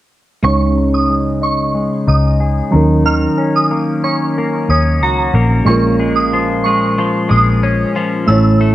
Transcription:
0.43 1.87 C#2 medium
0.43 2.80 C#3 medium
0.43 2.69 G#3 medium
0.43 2.69 C#4 medium
0.43 2.70 D#4 medium
0.43 0.60 C#6 medium
0.47 2.71 C#5 medium
0.77 1.41 D#4 soft
0.94 1.10 D#6 medium
1.10 1.73 G#3 soft
1.41 2.07 D#4 medium
1.41 1.74 C#6 medium
1.75 2.80 G#3 medium
2.07 2.60 C#2 medium
2.07 3.37 D#4 medium
2.07 2.39 D#6 medium
2.40 2.80 G#4 medium
2.71 3.26 D#2 medium
2.71 3.04 D#3 medium
2.71 5.30 F#3 medium
2.71 5.31 C#4 medium
2.71 5.32 D#4 soft
2.76 5.32 A#4 medium
3.05 5.68 D#3 medium
3.05 3.37 F6 medium
3.38 4.03 C#4 soft
3.56 3.87 D#6 medium
3.71 4.38 A#3 medium
4.04 4.70 C#4 medium
4.04 4.20 C#6 medium
4.38 5.34 A#3 medium
4.69 5.02 D#2 medium
4.69 7.63 C#4 medium
4.69 5.01 D#6 medium
5.02 5.28 C#2 medium
5.02 5.75 F#4 medium
5.02 5.49 A#5 medium
5.34 5.61 A#1 medium
5.34 5.99 A#3 medium
5.65 7.10 A#1 medium
5.65 8.30 A#2 medium
5.65 8.24 G#3 medium
5.65 8.25 C#4 medium
5.65 8.26 F4 medium
5.65 5.83 C#6 medium
5.70 8.27 A#4 medium
5.99 6.65 G#3 soft
6.16 6.32 D#6 medium
6.33 6.97 F3 soft
6.64 7.28 G#3 soft
6.64 6.96 C#6 medium
6.98 7.95 F3 medium
7.29 7.84 A#1 medium
7.29 8.35 G#3 medium
7.29 7.62 D#6 medium
7.63 8.75 C#4 medium
7.96 8.36 F3 medium
8.27 8.75 A1 loud
8.27 8.75 A2 medium
8.27 8.75 A3 medium
8.27 8.75 C#4 medium
8.27 8.75 E4 medium
8.27 8.60 E6 medium
8.32 8.75 C#5 medium
8.61 8.75 A3 soft

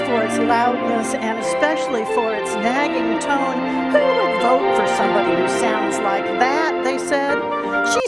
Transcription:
0.00 0.72 A#1 medium
0.00 0.72 A#2 medium
0.00 0.72 D5 medium
0.00 0.72 F5 medium
0.08 0.73 A#3 medium
0.08 0.30 E4 medium
0.08 0.75 G4 medium
0.08 0.16 E5 medium
0.30 0.53 D4 medium
0.30 0.38 D5 soft
0.52 0.75 A#3 medium
0.52 0.74 A#4 medium
0.74 1.85 C2 soft
0.74 1.36 C3 soft
0.74 1.42 A3 soft
0.74 1.42 C4 medium
0.74 1.42 F4 soft
0.74 1.40 C5 soft
0.74 1.41 F5 soft
1.40 1.63 E3 soft
1.40 1.88 G3 soft
1.40 1.88 E4 soft
1.40 1.87 C5 soft
1.40 1.86 C5 medium
1.40 1.88 G5 soft
1.40 1.86 C6 soft
1.64 1.86 D3 soft
1.86 2.08 E3 soft
1.86 2.09 G4 medium
1.86 1.94 G5 soft
2.07 4.57 F1 medium
2.07 4.57 F2 medium
2.07 3.33 F3 soft
2.07 2.69 F4 soft
2.07 2.19 A4 medium
2.07 2.70 C5 soft
2.07 2.29 A5 medium
2.07 2.70 A5 soft
2.29 2.52 G4 medium
2.29 2.51 G5 medium
2.49 2.72 F5 medium
2.53 2.74 F4 medium
2.70 3.37 A#4 soft
2.70 3.37 D5 soft
2.70 3.14 E5 medium
2.70 3.37 A#5 soft
2.75 3.16 E4 medium
3.13 3.37 D4 medium
3.13 3.36 D5 medium
3.34 3.98 F3 medium
3.34 3.97 C5 medium
3.34 3.44 C5 medium
3.38 3.98 C4 medium
3.38 3.97 F5 medium
3.38 3.98 A5 soft
3.58 3.78 A4 soft
3.78 3.99 A#4 medium
3.97 4.60 F3 medium
3.97 4.61 A4 medium
3.97 4.41 C5 medium
3.97 4.59 F5 soft
3.97 4.60 A5 soft
3.97 4.38 C6 medium
4.39 4.61 F4 medium
4.39 4.47 F5 medium
4.60 5.21 A#1 medium
4.60 5.21 A#2 medium
4.60 5.21 F3 medium
4.60 5.02 G4 medium
4.60 5.21 A#4 medium
4.60 5.21 D5 medium
4.60 5.02 G5 medium
4.60 4.91 A#5 medium
4.91 5.24 A5 soft
5.02 5.24 F4 medium
5.02 5.25 F5 medium
5.24 5.92 C2 medium
5.24 5.93 C3 medium
5.24 5.91 C4 medium
5.24 5.47 E4 medium
5.24 5.91 A#4 medium
5.24 5.90 C5 medium
5.24 5.47 E5 medium
5.24 5.91 G5 medium
5.47 5.69 G4 medium
5.47 5.70 G5 medium
5.68 5.92 E4 medium
5.68 5.91 E5 medium
5.91 7.05 F1 medium
5.91 7.06 F2 medium
5.91 7.06 C4 soft
5.91 7.06 F4 medium
5.91 7.09 A4 soft
5.91 7.06 C5 medium
5.91 7.08 F5 soft
5.91 7.06 F5 medium
7.28 7.33 G1 medium
7.28 7.34 G2 medium
7.28 8.00 G3 soft
7.28 7.34 A#3 soft
7.28 8.00 A#3 soft
7.28 8.00 D4 soft
7.28 7.34 G4 medium
7.28 7.38 A#4 medium
7.28 7.33 A#4 soft
7.28 7.50 A#4 medium
7.28 8.00 A#4 soft
7.28 8.00 A#5 soft
7.40 7.45 G2 soft
7.40 7.45 A#3 soft
7.40 7.45 G4 soft
7.40 7.45 A#4 soft
7.51 7.61 D5 soft
7.51 7.59 D5 soft
7.62 7.67 G2 medium
7.62 7.67 A#3 soft
7.62 7.67 G4 soft
7.62 7.67 A#4 soft
7.73 7.77 G1 soft
7.73 7.78 G2 soft
7.73 7.77 A#3 soft
7.73 7.77 G4 soft
7.73 7.77 A#4 soft
7.73 7.97 F5 medium
7.73 7.82 F5 soft
7.83 7.89 G2 soft
7.83 7.88 A#3 soft
7.83 7.88 G4 soft
7.83 7.88 A#4 soft
7.94 7.99 G1 soft
7.94 8.00 G2 soft
7.94 7.99 A#3 soft
7.94 7.99 G4 soft
7.94 7.99 A#4 medium
7.94 8.00 D#5 soft

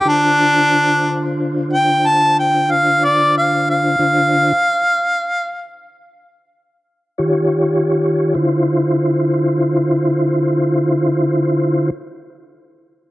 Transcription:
0.05 3.96 D3 medium
0.05 3.96 D4 medium
0.05 1.34 D4 loud
0.05 3.96 F4 medium
0.05 3.96 C5 medium
1.73 2.08 G5 medium
2.07 2.36 A5 loud
2.39 2.73 G5 medium
2.71 3.06 F5 loud
3.05 3.34 D5 medium
3.38 3.67 F5 medium
3.70 5.69 F5 loud
3.99 4.53 D3 medium
3.99 4.53 D4 medium
3.99 4.52 F4 medium
3.99 4.53 C5 medium
7.18 8.34 D#3 medium
7.18 8.34 F4 medium
7.18 8.34 G4 medium
7.18 8.34 C#5 medium
8.34 11.90 D3 medium
8.34 11.89 E4 medium
8.34 11.90 F4 medium
8.34 11.90 C5 medium

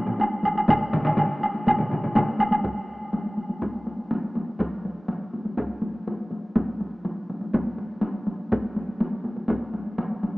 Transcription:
0.07 taiko low-mid medium
0.07 taiko high medium
0.20 taiko high medium
0.20 high woodblock soft
0.43 taiko medium
0.43 taiko high medium
0.43 high woodblock soft
0.55 taiko high medium
0.55 high woodblock soft
0.68 taiko loud
0.68 taiko low-mid medium
0.68 taiko mid loud
0.68 taiko high medium
0.68 high woodblock medium
0.93 taiko low-mid loud
0.93 taiko mid loud
0.93 taiko high soft
1.05 taiko low-mid loud
1.05 taiko mid loud
1.05 taiko high soft
1.05 high woodblock soft
1.17 taiko low-mid medium
1.17 taiko mid loud
1.17 taiko high medium
1.17 high woodblock soft
1.41 taiko high soft
1.41 high woodblock soft
1.54 taiko high soft
1.67 taiko low-mid medium
1.67 taiko mid medium
1.67 taiko high medium
1.67 high woodblock medium
1.79 taiko low-mid medium
1.79 taiko mid medium
1.91 taiko low-mid medium
1.91 taiko mid medium
1.91 taiko high soft
2.04 taiko low-mid medium
2.04 taiko mid medium
2.15 taiko low-mid medium
2.15 taiko mid loud
2.15 taiko high medium
2.15 high woodblock soft
2.39 taiko medium
2.39 taiko high medium
2.39 high woodblock soft
2.51 taiko high medium
2.51 high woodblock soft
2.64 taiko medium
2.64 taiko high soft
2.77 taiko high soft
3.01 taiko high soft
3.13 taiko high soft
3.26 taiko high soft
3.37 taiko high soft
3.49 taiko high soft
3.62 taiko medium
3.62 taiko high soft
3.75 taiko high soft
3.87 taiko high soft
3.98 taiko high soft
4.11 taiko high medium
4.23 taiko high soft
4.35 taiko high soft
4.49 taiko high soft
4.59 taiko medium
4.59 taiko high medium
4.73 taiko high soft
4.85 taiko high soft
4.97 taiko high soft
5.08 taiko high medium
5.21 taiko high soft
5.33 taiko high soft
5.45 taiko high soft
5.58 taiko medium
5.58 taiko high medium
5.71 taiko high soft
5.82 taiko high soft
5.95 taiko high soft
6.08 taiko high medium
6.20 taiko high soft
6.31 taiko high soft
6.44 taiko high soft
6.56 taiko medium
6.56 taiko high medium
6.69 taiko high soft
6.81 taiko high soft
6.93 taiko high soft
7.05 taiko high soft
7.17 taiko high soft
7.30 taiko high soft
7.41 taiko high soft
7.54 taiko medium
7.54 taiko high medium
7.67 taiko high soft
7.78 taiko high soft
7.90 taiko high soft
8.01 taiko high medium
8.14 taiko high soft
8.27 taiko high soft
8.40 taiko high soft
8.52 taiko medium
8.52 taiko high medium
8.64 taiko high soft
8.76 taiko high soft
8.88 taiko high soft
9.00 taiko high medium
9.13 taiko high soft
9.25 taiko high soft
9.37 taiko high soft
9.48 taiko medium
9.48 taiko high medium
9.61 taiko high soft
9.74 taiko high soft
9.86 taiko high soft
9.98 taiko high medium
10.11 taiko high soft
10.23 taiko high medium

